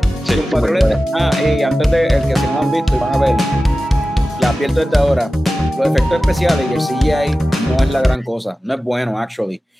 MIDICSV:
0, 0, Header, 1, 5, 480
1, 0, Start_track
1, 0, Tempo, 517241
1, 750, Time_signature, 4, 2, 24, 8
1, 7565, End_track
2, 0, Start_track
2, 0, Title_t, "Ocarina"
2, 0, Program_c, 0, 79
2, 751, Note_on_c, 0, 76, 101
2, 1673, Note_off_c, 0, 76, 0
2, 1709, Note_on_c, 0, 76, 97
2, 2188, Note_on_c, 0, 80, 101
2, 2202, Note_off_c, 0, 76, 0
2, 2664, Note_off_c, 0, 80, 0
2, 2670, Note_on_c, 0, 80, 118
2, 3391, Note_on_c, 0, 82, 114
2, 3405, Note_off_c, 0, 80, 0
2, 3624, Note_off_c, 0, 82, 0
2, 3630, Note_on_c, 0, 80, 105
2, 4076, Note_off_c, 0, 80, 0
2, 5073, Note_on_c, 0, 79, 101
2, 5518, Note_off_c, 0, 79, 0
2, 5550, Note_on_c, 0, 83, 107
2, 5584, Note_on_c, 0, 82, 116
2, 5593, Note_off_c, 0, 83, 0
2, 5745, Note_off_c, 0, 82, 0
2, 5759, Note_on_c, 0, 83, 80
2, 5789, Note_on_c, 0, 82, 103
2, 5803, Note_off_c, 0, 83, 0
2, 5903, Note_off_c, 0, 82, 0
2, 5908, Note_on_c, 0, 79, 97
2, 6244, Note_off_c, 0, 79, 0
2, 6270, Note_on_c, 0, 79, 95
2, 6716, Note_off_c, 0, 79, 0
2, 7565, End_track
3, 0, Start_track
3, 0, Title_t, "Analog synth pad"
3, 0, Program_c, 1, 89
3, 0, Note_on_c, 1, 49, 79
3, 0, Note_on_c, 1, 54, 72
3, 0, Note_on_c, 1, 58, 74
3, 0, Note_on_c, 1, 66, 92
3, 713, Note_off_c, 1, 54, 0
3, 713, Note_off_c, 1, 66, 0
3, 714, Note_off_c, 1, 58, 0
3, 751, Note_on_c, 1, 52, 73
3, 751, Note_on_c, 1, 56, 73
3, 751, Note_on_c, 1, 64, 88
3, 4553, Note_off_c, 1, 49, 0
3, 4553, Note_off_c, 1, 52, 0
3, 4553, Note_off_c, 1, 56, 0
3, 4553, Note_off_c, 1, 64, 0
3, 4591, Note_on_c, 1, 51, 80
3, 4591, Note_on_c, 1, 58, 73
3, 4591, Note_on_c, 1, 67, 85
3, 4592, Note_on_c, 1, 55, 72
3, 7565, Note_off_c, 1, 51, 0
3, 7565, Note_off_c, 1, 55, 0
3, 7565, Note_off_c, 1, 58, 0
3, 7565, Note_off_c, 1, 67, 0
3, 7565, End_track
4, 0, Start_track
4, 0, Title_t, "FM bass"
4, 0, Program_c, 2, 39
4, 28, Note_on_c, 2, 30, 102
4, 118, Note_off_c, 2, 30, 0
4, 270, Note_on_c, 2, 30, 103
4, 358, Note_off_c, 2, 30, 0
4, 511, Note_on_c, 2, 35, 91
4, 599, Note_off_c, 2, 35, 0
4, 750, Note_on_c, 2, 37, 108
4, 838, Note_off_c, 2, 37, 0
4, 870, Note_on_c, 2, 37, 97
4, 958, Note_off_c, 2, 37, 0
4, 1110, Note_on_c, 2, 37, 100
4, 1199, Note_off_c, 2, 37, 0
4, 1349, Note_on_c, 2, 37, 101
4, 1438, Note_off_c, 2, 37, 0
4, 1590, Note_on_c, 2, 49, 93
4, 1678, Note_off_c, 2, 49, 0
4, 1710, Note_on_c, 2, 37, 104
4, 1798, Note_off_c, 2, 37, 0
4, 1948, Note_on_c, 2, 37, 105
4, 2037, Note_off_c, 2, 37, 0
4, 2070, Note_on_c, 2, 37, 100
4, 2158, Note_off_c, 2, 37, 0
4, 2190, Note_on_c, 2, 37, 107
4, 2278, Note_off_c, 2, 37, 0
4, 2430, Note_on_c, 2, 49, 100
4, 2518, Note_off_c, 2, 49, 0
4, 2670, Note_on_c, 2, 37, 107
4, 2758, Note_off_c, 2, 37, 0
4, 2909, Note_on_c, 2, 37, 97
4, 2998, Note_off_c, 2, 37, 0
4, 3029, Note_on_c, 2, 37, 94
4, 3118, Note_off_c, 2, 37, 0
4, 3271, Note_on_c, 2, 37, 106
4, 3359, Note_off_c, 2, 37, 0
4, 3389, Note_on_c, 2, 37, 107
4, 3478, Note_off_c, 2, 37, 0
4, 3630, Note_on_c, 2, 37, 102
4, 3718, Note_off_c, 2, 37, 0
4, 3867, Note_on_c, 2, 37, 110
4, 3957, Note_off_c, 2, 37, 0
4, 4109, Note_on_c, 2, 37, 109
4, 4198, Note_off_c, 2, 37, 0
4, 4350, Note_on_c, 2, 37, 96
4, 4438, Note_off_c, 2, 37, 0
4, 4590, Note_on_c, 2, 39, 111
4, 4679, Note_off_c, 2, 39, 0
4, 4709, Note_on_c, 2, 39, 100
4, 4798, Note_off_c, 2, 39, 0
4, 4949, Note_on_c, 2, 39, 99
4, 5038, Note_off_c, 2, 39, 0
4, 5189, Note_on_c, 2, 39, 100
4, 5278, Note_off_c, 2, 39, 0
4, 5428, Note_on_c, 2, 51, 98
4, 5517, Note_off_c, 2, 51, 0
4, 5549, Note_on_c, 2, 39, 109
4, 5638, Note_off_c, 2, 39, 0
4, 5787, Note_on_c, 2, 39, 102
4, 5877, Note_off_c, 2, 39, 0
4, 5909, Note_on_c, 2, 39, 98
4, 5998, Note_off_c, 2, 39, 0
4, 6028, Note_on_c, 2, 39, 108
4, 6117, Note_off_c, 2, 39, 0
4, 6268, Note_on_c, 2, 51, 99
4, 6357, Note_off_c, 2, 51, 0
4, 6509, Note_on_c, 2, 39, 111
4, 6598, Note_off_c, 2, 39, 0
4, 6749, Note_on_c, 2, 39, 97
4, 6838, Note_off_c, 2, 39, 0
4, 6869, Note_on_c, 2, 39, 100
4, 6958, Note_off_c, 2, 39, 0
4, 7109, Note_on_c, 2, 39, 101
4, 7198, Note_off_c, 2, 39, 0
4, 7229, Note_on_c, 2, 39, 98
4, 7318, Note_off_c, 2, 39, 0
4, 7469, Note_on_c, 2, 39, 100
4, 7558, Note_off_c, 2, 39, 0
4, 7565, End_track
5, 0, Start_track
5, 0, Title_t, "Drums"
5, 29, Note_on_c, 9, 36, 94
5, 32, Note_on_c, 9, 42, 77
5, 121, Note_off_c, 9, 36, 0
5, 125, Note_off_c, 9, 42, 0
5, 150, Note_on_c, 9, 42, 50
5, 242, Note_off_c, 9, 42, 0
5, 269, Note_on_c, 9, 38, 119
5, 269, Note_on_c, 9, 39, 102
5, 271, Note_on_c, 9, 42, 78
5, 362, Note_off_c, 9, 38, 0
5, 362, Note_off_c, 9, 39, 0
5, 364, Note_off_c, 9, 42, 0
5, 513, Note_on_c, 9, 46, 67
5, 605, Note_off_c, 9, 46, 0
5, 630, Note_on_c, 9, 42, 58
5, 723, Note_off_c, 9, 42, 0
5, 750, Note_on_c, 9, 36, 122
5, 751, Note_on_c, 9, 42, 78
5, 843, Note_off_c, 9, 36, 0
5, 844, Note_off_c, 9, 42, 0
5, 989, Note_on_c, 9, 42, 81
5, 1082, Note_off_c, 9, 42, 0
5, 1109, Note_on_c, 9, 42, 56
5, 1201, Note_off_c, 9, 42, 0
5, 1229, Note_on_c, 9, 38, 117
5, 1229, Note_on_c, 9, 39, 94
5, 1229, Note_on_c, 9, 42, 82
5, 1321, Note_off_c, 9, 38, 0
5, 1321, Note_off_c, 9, 39, 0
5, 1322, Note_off_c, 9, 42, 0
5, 1471, Note_on_c, 9, 42, 59
5, 1564, Note_off_c, 9, 42, 0
5, 1588, Note_on_c, 9, 42, 56
5, 1681, Note_off_c, 9, 42, 0
5, 1709, Note_on_c, 9, 42, 69
5, 1710, Note_on_c, 9, 36, 102
5, 1802, Note_off_c, 9, 42, 0
5, 1803, Note_off_c, 9, 36, 0
5, 1948, Note_on_c, 9, 36, 94
5, 1952, Note_on_c, 9, 42, 77
5, 2041, Note_off_c, 9, 36, 0
5, 2045, Note_off_c, 9, 42, 0
5, 2069, Note_on_c, 9, 42, 49
5, 2162, Note_off_c, 9, 42, 0
5, 2189, Note_on_c, 9, 38, 123
5, 2189, Note_on_c, 9, 39, 101
5, 2190, Note_on_c, 9, 42, 83
5, 2282, Note_off_c, 9, 38, 0
5, 2282, Note_off_c, 9, 39, 0
5, 2283, Note_off_c, 9, 42, 0
5, 2431, Note_on_c, 9, 46, 68
5, 2524, Note_off_c, 9, 46, 0
5, 2549, Note_on_c, 9, 42, 60
5, 2642, Note_off_c, 9, 42, 0
5, 2670, Note_on_c, 9, 36, 117
5, 2670, Note_on_c, 9, 42, 83
5, 2762, Note_off_c, 9, 36, 0
5, 2763, Note_off_c, 9, 42, 0
5, 2909, Note_on_c, 9, 42, 80
5, 3002, Note_off_c, 9, 42, 0
5, 3028, Note_on_c, 9, 42, 56
5, 3121, Note_off_c, 9, 42, 0
5, 3149, Note_on_c, 9, 38, 121
5, 3149, Note_on_c, 9, 39, 95
5, 3149, Note_on_c, 9, 42, 83
5, 3242, Note_off_c, 9, 38, 0
5, 3242, Note_off_c, 9, 39, 0
5, 3242, Note_off_c, 9, 42, 0
5, 3389, Note_on_c, 9, 36, 94
5, 3390, Note_on_c, 9, 42, 59
5, 3482, Note_off_c, 9, 36, 0
5, 3483, Note_off_c, 9, 42, 0
5, 3508, Note_on_c, 9, 42, 58
5, 3601, Note_off_c, 9, 42, 0
5, 3628, Note_on_c, 9, 42, 71
5, 3630, Note_on_c, 9, 36, 100
5, 3721, Note_off_c, 9, 42, 0
5, 3722, Note_off_c, 9, 36, 0
5, 3867, Note_on_c, 9, 36, 92
5, 3870, Note_on_c, 9, 42, 77
5, 3960, Note_off_c, 9, 36, 0
5, 3963, Note_off_c, 9, 42, 0
5, 3987, Note_on_c, 9, 42, 49
5, 4080, Note_off_c, 9, 42, 0
5, 4107, Note_on_c, 9, 38, 124
5, 4107, Note_on_c, 9, 39, 106
5, 4108, Note_on_c, 9, 42, 80
5, 4199, Note_off_c, 9, 38, 0
5, 4199, Note_off_c, 9, 39, 0
5, 4201, Note_off_c, 9, 42, 0
5, 4350, Note_on_c, 9, 46, 67
5, 4443, Note_off_c, 9, 46, 0
5, 4470, Note_on_c, 9, 42, 57
5, 4562, Note_off_c, 9, 42, 0
5, 4590, Note_on_c, 9, 36, 117
5, 4590, Note_on_c, 9, 42, 83
5, 4683, Note_off_c, 9, 36, 0
5, 4683, Note_off_c, 9, 42, 0
5, 4830, Note_on_c, 9, 42, 81
5, 4923, Note_off_c, 9, 42, 0
5, 4949, Note_on_c, 9, 42, 54
5, 5042, Note_off_c, 9, 42, 0
5, 5069, Note_on_c, 9, 38, 121
5, 5069, Note_on_c, 9, 39, 98
5, 5069, Note_on_c, 9, 42, 84
5, 5162, Note_off_c, 9, 38, 0
5, 5162, Note_off_c, 9, 39, 0
5, 5162, Note_off_c, 9, 42, 0
5, 5311, Note_on_c, 9, 42, 58
5, 5404, Note_off_c, 9, 42, 0
5, 5427, Note_on_c, 9, 42, 57
5, 5520, Note_off_c, 9, 42, 0
5, 5548, Note_on_c, 9, 42, 71
5, 5549, Note_on_c, 9, 36, 103
5, 5640, Note_off_c, 9, 42, 0
5, 5642, Note_off_c, 9, 36, 0
5, 5787, Note_on_c, 9, 36, 97
5, 5790, Note_on_c, 9, 42, 78
5, 5880, Note_off_c, 9, 36, 0
5, 5883, Note_off_c, 9, 42, 0
5, 5907, Note_on_c, 9, 42, 50
5, 6000, Note_off_c, 9, 42, 0
5, 6027, Note_on_c, 9, 38, 123
5, 6027, Note_on_c, 9, 39, 104
5, 6028, Note_on_c, 9, 42, 80
5, 6120, Note_off_c, 9, 38, 0
5, 6120, Note_off_c, 9, 39, 0
5, 6121, Note_off_c, 9, 42, 0
5, 6269, Note_on_c, 9, 46, 68
5, 6362, Note_off_c, 9, 46, 0
5, 6388, Note_on_c, 9, 42, 60
5, 6480, Note_off_c, 9, 42, 0
5, 6508, Note_on_c, 9, 42, 82
5, 6509, Note_on_c, 9, 36, 123
5, 6600, Note_off_c, 9, 42, 0
5, 6601, Note_off_c, 9, 36, 0
5, 6746, Note_on_c, 9, 42, 81
5, 6839, Note_off_c, 9, 42, 0
5, 6866, Note_on_c, 9, 42, 57
5, 6959, Note_off_c, 9, 42, 0
5, 6986, Note_on_c, 9, 38, 117
5, 6986, Note_on_c, 9, 39, 99
5, 6987, Note_on_c, 9, 42, 84
5, 7079, Note_off_c, 9, 38, 0
5, 7079, Note_off_c, 9, 39, 0
5, 7080, Note_off_c, 9, 42, 0
5, 7229, Note_on_c, 9, 36, 94
5, 7229, Note_on_c, 9, 42, 60
5, 7321, Note_off_c, 9, 36, 0
5, 7322, Note_off_c, 9, 42, 0
5, 7347, Note_on_c, 9, 42, 55
5, 7439, Note_off_c, 9, 42, 0
5, 7467, Note_on_c, 9, 42, 70
5, 7469, Note_on_c, 9, 36, 100
5, 7560, Note_off_c, 9, 42, 0
5, 7562, Note_off_c, 9, 36, 0
5, 7565, End_track
0, 0, End_of_file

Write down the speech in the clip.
Sí. Un patrón es- ah, y antes de el que si no lo han visto y van a ver, les advierto desde ahora, los efectos especiales y el CGI no es la gran cosa, no es bueno, actually,